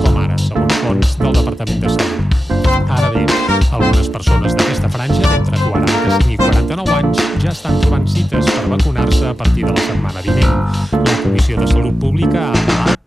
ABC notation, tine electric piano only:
X:1
M:4/4
L:1/16
Q:"Swing 16ths" 1/4=93
K:Gm
V:1 name="Tine electric piano"
[B,DFA] z2 [B,DFA]2 z2 [B,DFA]2 z2 [B,DFA]2 z2 [B,DFc]- | [B,DFc] z2 [B,DFB]2 z2 [B,DFA]2 z2 [B,DFc]2 z2 [B,DFA]- | [B,DFA] z2 [B,DFA]2 z2 [B,DFB]2 z2 [B,DFA]2 z2 [B,DFA]- | [B,DFA] z2 [B,DFc]2 z2 [B,DFA]2 z2 [B,DFA]2 z2 [B,DFc]- |
[B,DFc] z2 [B,DFA]2 z2 [B,DFB]2 z2 [B,DFA]2 z2 [B,DFc] |]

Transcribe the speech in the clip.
com ara, segons fons del Departament de Salut. Ara bé, algunes persones d'aquesta franja d'entre 45 i 49 anys ja estan trobant cites per vacunar-se a partir de la setmana vinent. La Comissió de Salut Pública ha avalat